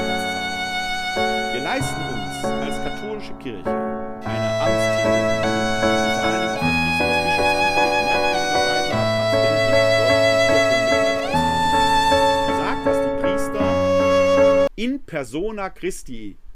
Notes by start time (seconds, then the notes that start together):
Already playing: F#2 A3 F#4 C#5 F#5
1.16 A3 F#4 C#5
1.80 C#2
2.43 A3 F#4 C#5
3.65 A3 F#4 C#5
4.26 A2 E5
4.66 A3 E4 C#5
5.04 A3 E4 C#5
5.43 A3 E4 C#5 F#5
5.82 A3 E4 C#5
6.23 A3 E4 C#5
6.59 E2 G#5
7.00 D4 F#4 B4
7.38 D4 F#4 B4
7.76 D4 F#4 B4
8.14 D4 F#4 B4
8.35 F#5
8.55 D4 F#4 B4
8.92 A2 E5
9.32 C#4 A4 C#5
9.71 C#4 A4 C#5
10.09 C#4 A4 C#5
10.48 C#4 A4 C#5
10.91 C#4 A4 C#5
11.33 E2 A5
11.73 C#4 A4 C#5
12.11 C#4 A4 C#5
12.48 C#4 A4 C#5
12.86 C#4 A4 C#5
13.23 C#4 A4 C#5
13.57 F#2 C#5
13.99 C#4 A4 C#5
14.37 C#4 A4 C#5